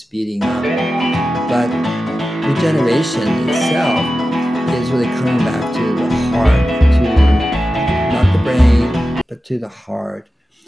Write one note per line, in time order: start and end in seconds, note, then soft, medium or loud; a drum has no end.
0.41 0.65 E2 medium
0.41 0.75 E2 medium
0.41 0.65 B2 medium
0.41 0.75 B2 medium
0.41 0.65 E3 medium
0.41 0.64 G#3 medium
0.41 0.64 B3 medium
0.41 0.62 E4 medium
0.41 0.55 B4 loud
0.41 0.55 E5 loud
0.41 0.56 G#5 loud
0.63 0.76 E3 soft
0.63 0.77 G#3 soft
0.63 0.77 B3 soft
0.63 0.77 E4 soft
0.63 0.77 B4 medium
0.63 0.72 B4 medium
0.63 0.76 E5 medium
0.63 0.72 E5 medium
0.63 0.73 G#5 medium
0.77 0.98 E2 medium
0.77 0.98 B2 medium
0.77 1.00 E3 medium
0.77 1.00 G#3 medium
0.77 1.01 B3 medium
0.77 1.00 E4 medium
0.77 0.91 B4 medium
0.77 0.98 D5 medium
0.77 0.91 E5 medium
0.77 0.99 G5 medium
0.77 0.91 G#5 medium
0.99 1.11 E2 medium
0.99 1.12 B2 medium
0.99 1.14 B3 medium
0.99 1.13 E4 soft
0.99 1.07 B4 medium
0.99 1.07 E5 medium
0.99 1.12 G5 medium
0.99 1.08 G#5 medium
0.99 1.13 B5 medium
1.03 1.13 E3 soft
1.03 1.13 G#3 soft
1.12 1.46 E2 medium
1.12 1.36 E2 medium
1.12 1.36 B2 medium
1.12 1.46 C#3 medium
1.12 1.36 E3 medium
1.12 1.36 G#3 medium
1.12 1.35 B3 medium
1.12 1.35 E4 medium
1.12 1.26 B4 medium
1.12 1.26 E5 medium
1.12 1.27 G#5 medium
1.12 2.17 G#5 loud
1.35 1.46 E3 soft
1.35 1.47 G#3 soft
1.35 1.48 B3 soft
1.35 1.48 E4 medium
1.35 1.43 B4 loud
1.35 1.43 E5 medium
1.35 1.43 G#5 loud
1.47 1.69 E2 medium
1.47 1.69 B2 loud
1.47 1.71 E3 medium
1.47 1.71 G#3 medium
1.47 1.71 B3 medium
1.47 1.69 E4 medium
1.47 1.61 B4 medium
1.47 1.62 E5 medium
1.47 1.62 G#5 loud
1.70 1.83 E2 medium
1.70 1.83 B2 medium
1.70 1.83 E3 medium
1.70 1.84 G#3 medium
1.70 1.84 B3 medium
1.70 1.84 E4 medium
1.70 1.78 B4 medium
1.70 1.79 E5 medium
1.70 1.79 G#5 medium
1.84 2.17 A2 medium
1.84 2.07 A2 medium
1.84 2.17 E3 medium
1.84 2.07 E3 medium
1.84 2.07 A3 medium
1.84 2.06 C#4 medium
1.84 2.05 E4 medium
1.84 1.98 C#5 loud
1.84 1.98 E5 medium
1.84 1.98 A5 loud
2.06 2.19 A3 soft
2.06 2.20 C#4 soft
2.06 2.19 E4 medium
2.06 2.14 C#5 medium
2.06 2.14 E5 medium
2.06 2.15 F#5 medium
2.19 2.40 A2 medium
2.19 2.40 E3 loud
2.19 2.42 E3 medium
2.19 2.42 A3 medium
2.19 2.42 C#4 medium
2.19 2.41 E4 medium
2.19 2.33 C#5 medium
2.19 2.33 E5 medium
2.19 2.34 A5 medium
2.42 2.54 A2 medium
2.42 2.54 E3 medium
2.42 2.55 A3 soft
2.42 2.55 C#4 soft
2.42 2.55 E4 medium
2.42 2.50 C#5 medium
2.42 2.50 E5 medium
2.42 2.51 A5 loud
2.55 2.88 A2 medium
2.55 2.78 A2 medium
2.55 2.78 E3 medium
2.55 2.88 F#3 medium
2.55 2.78 A3 medium
2.55 2.77 C#4 loud
2.55 2.76 E4 loud
2.55 2.69 C#5 medium
2.55 2.69 E5 medium
2.55 2.70 B5 loud
2.77 2.89 A3 soft
2.77 2.90 C#4 medium
2.77 2.90 E4 medium
2.77 2.85 C#5 loud
2.77 2.86 E5 loud
2.77 2.86 B5 loud
2.90 3.11 A2 medium
2.90 3.13 E3 medium
2.90 3.11 E3 loud
2.90 3.13 A3 medium
2.90 3.12 C#4 medium
2.90 3.11 E4 medium
2.90 3.04 C#5 loud
2.90 3.04 E5 loud
2.90 3.05 A5 loud
3.12 3.25 A2 medium
3.12 3.25 E3 medium
3.12 3.25 A3 soft
3.12 3.26 C#4 medium
3.12 3.25 E4 medium
3.12 3.21 C#5 medium
3.12 3.21 E5 medium
3.12 3.22 A5 medium
3.25 3.48 E2 medium
3.25 3.59 E2 medium
3.25 3.48 B2 medium
3.25 3.59 B2 medium
3.25 3.49 E3 loud
3.25 3.48 G#3 medium
3.25 3.48 B3 medium
3.25 3.47 E4 medium
3.25 3.39 B4 loud
3.25 3.40 E5 medium
3.25 3.40 G#5 loud
3.48 3.60 E3 soft
3.48 3.60 G#3 soft
3.48 3.60 B3 medium
3.48 3.61 E4 medium
3.48 3.60 B4 medium
3.48 3.56 B4 medium
3.48 3.61 E5 medium
3.48 3.57 E5 medium
3.48 3.57 F#5 medium
3.61 3.82 E2 medium
3.61 3.82 B2 medium
3.61 3.84 E3 medium
3.61 3.84 G#3 medium
3.61 3.84 B3 medium
3.61 3.82 E4 medium
3.61 3.75 B4 medium
3.61 3.82 D5 medium
3.61 3.75 E5 medium
3.61 3.82 G5 medium
3.61 3.76 G#5 medium
3.83 3.96 E2 medium
3.83 3.96 B2 medium
3.83 3.95 E3 soft
3.83 3.96 G#3 soft
3.83 3.96 B3 soft
3.83 3.96 E4 soft
3.83 3.92 B4 medium
3.83 3.92 E5 medium
3.83 3.95 G5 medium
3.83 3.92 G#5 medium
3.83 3.95 B5 medium
3.96 4.19 E2 medium
3.96 4.30 E2 medium
3.96 4.20 B2 medium
3.96 4.30 C#3 loud
3.96 4.19 E3 medium
3.96 4.19 G#3 medium
3.96 4.18 B3 medium
3.96 4.17 E4 medium
3.96 4.10 B4 medium
3.96 4.11 E5 medium
3.96 4.11 G#5 medium
3.96 5.00 B5 medium
4.19 4.30 E3 soft
4.19 4.30 G#3 soft
4.19 4.31 B3 soft
4.19 4.32 E4 medium
4.19 4.27 B4 loud
4.19 4.27 E5 loud
4.19 4.28 B5 loud
4.31 4.53 E2 medium
4.31 4.53 B2 medium
4.31 4.54 E3 medium
4.31 4.54 G#3 medium
4.31 4.53 B3 medium
4.31 4.52 E4 medium
4.31 4.46 B4 medium
4.31 4.46 E5 medium
4.31 4.47 G#5 loud
4.53 4.67 E2 medium
4.53 4.67 B2 medium
4.53 4.66 E3 medium
4.53 4.66 G#3 medium
4.53 4.67 B3 medium
4.53 4.67 E4 medium
4.53 4.63 B4 medium
4.53 4.63 E5 medium
4.53 4.63 G#5 medium
4.66 4.90 E2 medium
4.66 5.01 E2 medium
4.66 4.90 B2 medium
4.66 5.01 B2 medium
4.66 4.90 E3 medium
4.66 4.90 G#3 medium
4.66 4.89 B3 medium
4.66 4.89 E4 medium
4.66 4.82 B4 loud
4.66 4.82 E5 loud
4.66 4.82 G#5 loud
4.90 5.01 E3 soft
4.90 5.02 G#3 soft
4.90 5.03 B3 medium
4.90 5.03 E4 medium
4.90 4.98 B4 medium
4.90 4.98 E5 medium
4.90 4.99 G#5 medium
5.02 5.24 E2 medium
5.02 5.24 B2 medium
5.02 5.26 E3 medium
5.02 5.25 G#3 medium
5.02 5.25 B3 medium
5.02 5.24 E4 medium
5.02 5.17 B4 medium
5.02 5.17 E5 medium
5.02 5.17 G#5 medium
5.25 5.38 E2 medium
5.25 5.38 B2 medium
5.25 5.38 E3 soft
5.25 5.38 G#3 medium
5.25 5.38 B3 medium
5.25 5.38 E4 medium
5.25 5.33 B4 loud
5.25 5.34 E5 medium
5.25 5.34 F#5 loud
5.38 5.62 E2 medium
5.38 5.72 E2 medium
5.38 5.62 B2 medium
5.38 5.73 C#3 medium
5.38 5.62 E3 loud
5.38 5.62 G#3 medium
5.38 5.61 B3 loud
5.38 5.60 E4 loud
5.38 5.53 B4 medium
5.38 5.53 E5 medium
5.38 5.53 G#5 medium
5.61 5.73 E3 soft
5.61 5.74 G#3 soft
5.61 5.74 B3 soft
5.61 5.74 E4 medium
5.61 5.69 B4 loud
5.61 5.69 E5 loud
5.61 5.70 G#5 loud
5.74 5.95 E2 medium
5.74 5.96 B2 medium
5.74 5.97 E3 medium
5.74 5.97 G#3 medium
5.74 5.96 B3 medium
5.74 5.96 E4 medium
5.74 5.88 B4 loud
5.74 5.89 E5 loud
5.74 5.89 B5 loud
5.96 6.09 E2 medium
5.96 6.09 B2 medium
5.96 6.09 E3 medium
5.96 6.09 G#3 medium
5.96 6.09 B3 medium
5.96 6.10 E4 medium
5.96 6.04 B4 medium
5.96 6.05 E5 medium
5.96 6.05 G#5 medium
6.10 6.31 E1 medium
6.10 6.33 E2 medium
6.10 6.31 E2 medium
6.10 6.33 B2 medium
6.10 6.31 B2 medium
6.10 6.33 E3 medium
6.10 6.33 G#3 medium
6.10 6.33 B3 medium
6.10 6.32 E4 medium
6.10 6.24 B4 loud
6.10 6.24 E5 loud
6.10 6.24 G#5 loud
6.32 6.45 E1 medium
6.32 6.45 E2 medium
6.32 6.45 B2 medium
6.32 6.46 E3 medium
6.32 6.47 G#3 medium
6.32 6.46 B3 medium
6.32 6.46 E4 medium
6.32 6.40 B4 loud
6.32 6.40 E5 loud
6.32 6.41 G#5 loud
6.45 6.67 B1 medium
6.45 6.69 E2 medium
6.45 6.67 E2 medium
6.45 6.69 B2 medium
6.45 6.67 C#3 medium
6.45 6.69 E3 medium
6.45 6.69 G#3 medium
6.45 6.68 B3 medium
6.45 6.67 E4 medium
6.45 6.59 B4 medium
6.45 6.66 B4 medium
6.45 6.59 E5 medium
6.45 6.67 E5 medium
6.45 6.59 G#5 medium
6.67 6.80 E2 medium
6.67 6.80 C#3 medium
6.67 6.79 E3 soft
6.67 6.81 G#3 soft
6.67 6.81 B3 soft
6.67 6.81 E4 soft
6.67 6.80 B4 medium
6.67 6.76 B4 medium
6.67 6.76 E5 medium
6.67 6.81 E5 medium
6.67 6.76 G#5 medium
6.67 muted upright bass stroke medium
6.80 7.02 C#2 loud
6.80 7.02 E2 medium
6.80 7.02 B2 medium
6.80 7.04 E3 medium
6.80 7.03 G#3 medium
6.80 7.03 B3 medium
6.80 7.02 E4 medium
6.80 6.94 B4 medium
6.80 7.04 B4 medium
6.80 6.95 E5 medium
6.80 7.05 E5 medium
6.80 6.95 G#5 medium
7.03 7.15 E2 medium
7.03 7.16 B2 medium
7.03 7.16 E3 soft
7.03 7.16 G#3 soft
7.03 7.16 B3 medium
7.03 7.16 E4 medium
7.03 7.12 B4 medium
7.03 7.16 D5 medium
7.03 7.12 E5 medium
7.03 7.17 F#5 medium
7.03 7.12 G#5 medium
7.03 muted upright bass stroke medium
7.16 7.37 C#2 loud
7.16 7.39 E2 medium
7.16 7.37 E2 medium
7.16 7.39 B2 medium
7.16 7.38 C#3 loud
7.16 7.40 E3 medium
7.16 7.40 G#3 medium
7.16 7.39 B3 medium
7.16 7.38 E4 medium
7.16 7.30 B4 medium
7.16 7.38 D5 medium
7.16 7.31 E5 medium
7.16 7.39 F#5 medium
7.16 7.31 B5 loud
7.39 7.51 E2 medium
7.39 7.51 C#3 medium
7.39 7.51 E3 soft
7.39 7.52 G#3 soft
7.39 7.52 B3 medium
7.39 7.52 E4 medium
7.39 7.47 B4 medium
7.39 7.52 D5 medium
7.39 7.47 E5 medium
7.39 7.53 F#5 medium
7.39 7.48 G#5 medium
7.39 muted upright bass stroke medium
7.52 7.73 A1 loud
7.52 7.75 A2 medium
7.52 7.73 A2 medium
7.52 7.75 E3 medium
7.52 7.73 E3 medium
7.52 7.75 A3 medium
7.52 7.74 C#4 medium
7.52 7.72 E4 medium
7.52 7.66 C#5 medium
7.52 7.74 E5 medium
7.52 7.66 E5 medium
7.52 7.74 G#5 medium
7.52 7.66 A5 loud
7.74 7.87 C#2 medium
7.74 7.86 A2 medium
7.74 7.87 E3 loud
7.74 7.87 A3 soft
7.74 7.87 C#4 soft
7.74 7.87 E4 soft
7.74 7.82 C#5 medium
7.74 7.86 E5 medium
7.74 7.82 E5 medium
7.74 7.86 G#5 medium
7.74 7.83 A5 loud
7.86 8.08 E2 medium
7.86 8.08 A2 medium
7.86 8.10 A2 medium
7.86 8.10 E3 medium
7.86 8.08 F#3 medium
7.86 8.11 A3 medium
7.86 8.10 C#4 medium
7.86 8.09 E4 medium
7.86 8.00 C#5 medium
7.86 8.08 E5 medium
7.86 8.01 E5 medium
7.86 8.11 G#5 medium
7.86 8.01 A5 medium
8.10 8.22 F#2 medium
8.10 8.21 A2 medium
8.10 8.22 F#3 medium
8.10 8.21 A3 soft
8.10 8.23 C#4 soft
8.10 8.23 E4 medium
8.10 8.18 C#5 medium
8.10 8.18 E5 medium
8.10 8.19 G#5 medium
8.10 8.45 A5 loud
8.22 8.44 F#2 loud
8.22 8.43 A2 medium
8.22 8.45 E3 medium
8.22 8.44 E3 loud
8.22 8.45 A3 medium
8.22 8.46 C#4 medium
8.22 8.45 E4 medium
8.22 8.37 C#5 medium
8.22 8.37 E5 medium
8.22 8.37 A5 medium
8.45 8.56 A2 medium
8.45 8.57 E3 medium
8.45 8.58 A3 soft
8.45 8.58 C#4 soft
8.45 8.59 E4 soft
8.45 8.53 C#5 medium
8.45 8.54 E5 medium
8.45 8.54 A5 medium
8.45 muted upright bass stroke medium
8.58 8.80 C#2 medium
8.58 8.79 A2 medium
8.58 8.81 A2 medium
8.58 8.82 E3 medium
8.58 8.79 F#3 medium
8.58 8.82 A3 medium
8.58 8.81 C#4 loud
8.58 8.80 E4 loud
8.58 8.72 C#5 loud
8.58 8.72 E5 loud
8.58 8.73 A5 loud
8.80 8.92 A2 medium
8.80 8.92 F#3 medium
8.80 8.94 A3 medium
8.80 8.95 C#4 medium
8.80 8.94 E4 medium
8.80 8.89 C#5 medium
8.80 8.89 E5 medium
8.80 8.89 A5 loud
8.80 muted upright bass stroke medium
8.93 9.15 E1 loud
8.93 9.14 E2 medium
8.93 9.17 E2 medium
8.93 9.14 B2 medium
8.93 9.17 B2 medium
8.93 9.17 E3 medium
8.93 9.16 G#3 medium
8.93 9.16 B3 medium
8.93 9.15 E4 medium
8.93 9.07 B4 loud
8.93 9.08 E5 loud
8.93 9.08 G#5 loud
9.16 9.21 E1 medium
9.16 9.21 E2 medium
9.16 9.21 B2 medium
9.16 9.21 G#3 soft
9.16 9.21 B3 soft
9.16 9.21 E4 medium
9.16 9.21 G4 medium
9.16 9.21 B4 medium
9.16 9.21 E5 medium
9.16 9.21 G#5 medium